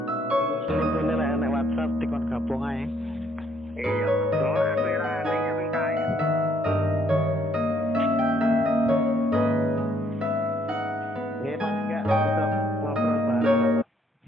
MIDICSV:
0, 0, Header, 1, 2, 480
1, 0, Start_track
1, 0, Key_signature, 5, "minor"
1, 0, Tempo, 1005025
1, 387, Time_signature, 6, 3, 24, 8
1, 1832, Tempo, 950872
1, 2792, Tempo, 898204
1, 5192, Tempo, 910470
1, 7087, End_track
2, 0, Start_track
2, 0, Title_t, "Harp"
2, 0, Program_c, 0, 46
2, 0, Note_on_c, 0, 47, 68
2, 0, Note_on_c, 0, 56, 61
2, 0, Note_on_c, 0, 59, 63
2, 0, Note_on_c, 0, 63, 59
2, 0, Note_on_c, 0, 71, 73
2, 0, Note_on_c, 0, 75, 80
2, 0, Note_on_c, 0, 78, 83
2, 0, Note_on_c, 0, 87, 116
2, 0, Note_on_c, 0, 90, 111
2, 36, Note_on_c, 0, 88, 72
2, 40, Note_on_c, 0, 76, 49
2, 144, Note_off_c, 0, 87, 0
2, 144, Note_on_c, 0, 85, 94
2, 147, Note_off_c, 0, 75, 0
2, 148, Note_on_c, 0, 73, 75
2, 280, Note_off_c, 0, 90, 0
2, 324, Note_on_c, 0, 39, 64
2, 337, Note_on_c, 0, 55, 54
2, 351, Note_on_c, 0, 58, 51
2, 362, Note_off_c, 0, 63, 0
2, 368, Note_on_c, 0, 63, 48
2, 378, Note_off_c, 0, 47, 0
2, 384, Note_off_c, 0, 56, 0
2, 387, Note_on_c, 0, 75, 57
2, 390, Note_on_c, 0, 87, 78
2, 395, Note_off_c, 0, 59, 0
2, 406, Note_off_c, 0, 73, 0
2, 409, Note_off_c, 0, 78, 0
2, 409, Note_off_c, 0, 88, 0
2, 411, Note_off_c, 0, 76, 0
2, 413, Note_off_c, 0, 71, 0
2, 554, Note_off_c, 0, 85, 0
2, 1820, Note_off_c, 0, 39, 0
2, 1826, Note_off_c, 0, 55, 0
2, 1833, Note_on_c, 0, 71, 85
2, 1834, Note_off_c, 0, 58, 0
2, 1836, Note_off_c, 0, 63, 0
2, 1837, Note_on_c, 0, 44, 66
2, 1842, Note_on_c, 0, 63, 65
2, 1845, Note_on_c, 0, 68, 67
2, 1950, Note_on_c, 0, 73, 77
2, 2071, Note_off_c, 0, 75, 0
2, 2076, Note_on_c, 0, 51, 50
2, 2078, Note_on_c, 0, 75, 77
2, 2154, Note_off_c, 0, 73, 0
2, 2195, Note_on_c, 0, 73, 77
2, 2276, Note_off_c, 0, 87, 0
2, 2278, Note_off_c, 0, 75, 0
2, 2302, Note_on_c, 0, 59, 56
2, 2305, Note_on_c, 0, 75, 93
2, 2398, Note_off_c, 0, 73, 0
2, 2440, Note_on_c, 0, 78, 73
2, 2536, Note_off_c, 0, 63, 0
2, 2542, Note_on_c, 0, 63, 56
2, 2547, Note_off_c, 0, 71, 0
2, 2547, Note_on_c, 0, 80, 89
2, 2549, Note_off_c, 0, 75, 0
2, 2552, Note_on_c, 0, 71, 71
2, 2557, Note_on_c, 0, 75, 68
2, 2642, Note_off_c, 0, 78, 0
2, 2783, Note_off_c, 0, 59, 0
2, 2788, Note_on_c, 0, 59, 57
2, 2789, Note_on_c, 0, 76, 91
2, 2914, Note_on_c, 0, 78, 77
2, 2999, Note_off_c, 0, 76, 0
2, 3033, Note_off_c, 0, 51, 0
2, 3034, Note_on_c, 0, 76, 86
2, 3039, Note_on_c, 0, 51, 55
2, 3122, Note_off_c, 0, 78, 0
2, 3269, Note_off_c, 0, 75, 0
2, 3275, Note_on_c, 0, 75, 84
2, 3278, Note_on_c, 0, 43, 59
2, 3280, Note_on_c, 0, 70, 58
2, 3284, Note_on_c, 0, 67, 66
2, 3294, Note_off_c, 0, 80, 0
2, 3296, Note_off_c, 0, 59, 0
2, 3297, Note_off_c, 0, 71, 0
2, 3298, Note_off_c, 0, 51, 0
2, 3299, Note_off_c, 0, 44, 0
2, 3304, Note_off_c, 0, 68, 0
2, 3443, Note_off_c, 0, 76, 0
2, 3514, Note_on_c, 0, 73, 80
2, 3518, Note_on_c, 0, 51, 51
2, 3747, Note_off_c, 0, 75, 0
2, 3753, Note_on_c, 0, 58, 60
2, 3755, Note_on_c, 0, 75, 84
2, 3973, Note_on_c, 0, 76, 94
2, 3977, Note_on_c, 0, 61, 58
2, 4101, Note_on_c, 0, 79, 82
2, 4184, Note_off_c, 0, 76, 0
2, 4213, Note_off_c, 0, 58, 0
2, 4219, Note_on_c, 0, 58, 67
2, 4219, Note_on_c, 0, 76, 91
2, 4308, Note_off_c, 0, 79, 0
2, 4345, Note_off_c, 0, 75, 0
2, 4351, Note_on_c, 0, 75, 74
2, 4428, Note_off_c, 0, 76, 0
2, 4467, Note_off_c, 0, 51, 0
2, 4467, Note_off_c, 0, 73, 0
2, 4472, Note_on_c, 0, 51, 57
2, 4475, Note_on_c, 0, 73, 88
2, 4612, Note_off_c, 0, 63, 0
2, 4701, Note_off_c, 0, 75, 0
2, 4706, Note_on_c, 0, 44, 65
2, 4708, Note_on_c, 0, 75, 91
2, 4715, Note_on_c, 0, 68, 72
2, 4718, Note_on_c, 0, 71, 72
2, 4723, Note_off_c, 0, 61, 0
2, 4726, Note_off_c, 0, 58, 0
2, 4731, Note_off_c, 0, 43, 0
2, 4732, Note_off_c, 0, 70, 0
2, 4733, Note_off_c, 0, 51, 0
2, 4733, Note_off_c, 0, 73, 0
2, 4734, Note_off_c, 0, 67, 0
2, 4949, Note_on_c, 0, 56, 53
2, 5181, Note_on_c, 0, 59, 60
2, 5183, Note_on_c, 0, 76, 85
2, 5431, Note_on_c, 0, 63, 61
2, 5434, Note_on_c, 0, 78, 90
2, 5600, Note_off_c, 0, 76, 0
2, 5674, Note_off_c, 0, 59, 0
2, 5680, Note_on_c, 0, 59, 67
2, 5911, Note_off_c, 0, 56, 0
2, 5915, Note_on_c, 0, 80, 99
2, 5917, Note_on_c, 0, 56, 65
2, 6148, Note_off_c, 0, 44, 0
2, 6151, Note_on_c, 0, 44, 74
2, 6164, Note_off_c, 0, 75, 0
2, 6167, Note_on_c, 0, 73, 74
2, 6170, Note_on_c, 0, 75, 76
2, 6174, Note_off_c, 0, 80, 0
2, 6176, Note_off_c, 0, 56, 0
2, 6177, Note_off_c, 0, 59, 0
2, 6177, Note_off_c, 0, 68, 0
2, 6179, Note_off_c, 0, 71, 0
2, 6182, Note_on_c, 0, 79, 100
2, 6251, Note_off_c, 0, 78, 0
2, 6397, Note_on_c, 0, 55, 55
2, 6623, Note_off_c, 0, 75, 0
2, 6628, Note_on_c, 0, 58, 66
2, 6631, Note_on_c, 0, 75, 97
2, 6868, Note_off_c, 0, 63, 0
2, 6870, Note_on_c, 0, 63, 68
2, 6876, Note_off_c, 0, 73, 0
2, 6883, Note_on_c, 0, 70, 74
2, 6885, Note_on_c, 0, 67, 75
2, 6894, Note_on_c, 0, 73, 97
2, 7087, Note_off_c, 0, 44, 0
2, 7087, Note_off_c, 0, 55, 0
2, 7087, Note_off_c, 0, 58, 0
2, 7087, Note_off_c, 0, 63, 0
2, 7087, Note_off_c, 0, 67, 0
2, 7087, Note_off_c, 0, 70, 0
2, 7087, Note_off_c, 0, 73, 0
2, 7087, Note_off_c, 0, 75, 0
2, 7087, Note_off_c, 0, 79, 0
2, 7087, End_track
0, 0, End_of_file